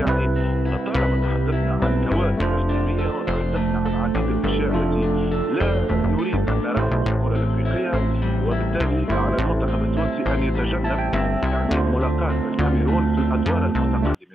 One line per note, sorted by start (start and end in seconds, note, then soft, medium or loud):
0.00 1.23 G3 medium
0.00 0.36 C4 medium
0.00 0.64 E4 soft
0.00 0.94 B4 medium
0.04 0.76 C2 loud
0.04 2.40 C3 medium
0.04 1.77 G3 medium
0.04 1.78 C4 medium
0.04 1.78 E4 medium
0.09 1.79 B4 medium
0.36 1.81 C4 medium
0.66 1.51 E4 medium
0.94 1.78 C2 loud
0.94 2.46 B4 medium
1.24 2.46 G3 medium
1.52 2.10 E4 medium
1.80 2.05 B1 medium
1.80 2.39 G3 medium
1.80 2.40 C4 soft
1.80 2.69 C4 medium
1.80 2.40 E4 soft
1.80 2.40 B4 medium
2.11 2.34 G1 medium
2.11 2.46 E4 medium
2.37 3.09 F1 loud
2.37 4.73 F3 medium
2.37 4.68 A3 medium
2.37 4.68 D4 medium
2.37 4.69 F4 medium
2.42 4.70 C5 medium
2.69 4.13 D4 medium
2.98 3.85 A4 medium
3.27 4.11 F1 loud
3.27 5.60 C5 medium
3.56 5.89 A3 medium
3.86 4.44 A4 medium
4.15 4.38 A1 medium
4.15 5.01 D4 medium
4.44 4.75 G1 medium
4.44 5.31 A4 medium
4.71 5.42 F1 loud
4.71 6.83 F3 medium
4.71 6.72 A3 medium
4.71 6.73 D4 medium
4.71 6.73 F4 medium
4.76 6.74 A4 medium
5.03 6.46 D4 medium
5.32 6.18 A4 medium
5.60 5.84 F1 medium
5.60 7.94 C5 medium
5.89 6.01 E1 medium
5.89 8.22 A3 medium
6.04 6.16 F1 medium
6.19 7.65 A4 medium
6.33 6.45 G1 medium
6.47 6.59 A1 medium
6.47 6.82 D4 medium
6.74 6.88 A1 medium
6.74 7.05 A2 medium
6.74 9.05 A3 medium
6.74 9.05 E4 medium
6.74 9.06 G4 medium
6.79 9.07 C5 medium
6.91 7.03 B1 medium
7.06 7.75 A1 loud
7.06 9.38 A2 medium
7.35 8.81 C4 medium
7.65 8.50 E4 medium
7.93 8.76 A1 medium
7.93 10.25 C5 medium
8.22 10.54 G3 medium
8.51 9.09 E4 medium
8.80 9.04 C2 medium
8.80 9.68 C4 medium
9.08 9.33 G1 medium
9.08 11.38 A3 medium
9.08 11.38 E4 medium
9.08 9.96 E4 medium
9.08 11.39 G4 medium
9.12 11.40 C5 medium
9.38 10.08 A1 loud
9.38 11.72 A2 medium
9.68 11.14 C4 medium
9.97 10.84 E4 medium
10.26 11.09 A1 medium
10.26 13.76 C5 medium
10.55 11.78 G3 medium
10.84 11.42 E4 medium
10.84 10.98 A5 medium
10.99 11.12 G5 medium
11.13 11.37 G1 medium
11.13 12.30 C4 medium
11.13 11.68 E5 medium
11.43 11.66 C2 medium
11.43 11.78 E4 medium
11.69 12.41 D2 loud
11.69 14.04 D3 medium
11.69 13.99 A3 medium
11.69 14.00 D4 medium
11.69 14.01 F4 medium
11.74 14.02 C5 medium
12.01 12.87 A3 medium
12.30 13.17 C4 medium
12.59 13.42 D2 loud
12.59 14.15 F4 medium
12.88 13.44 A3 medium
13.17 13.75 C4 medium
13.46 13.70 F2 medium
13.46 14.15 A3 medium
13.75 14.06 C2 medium
13.75 14.15 C4 medium
14.02 14.15 D2 loud
14.02 14.15 D3 medium
14.02 14.15 A3 medium
14.02 14.15 D4 medium
14.02 14.15 F4 medium
14.07 14.15 G4 medium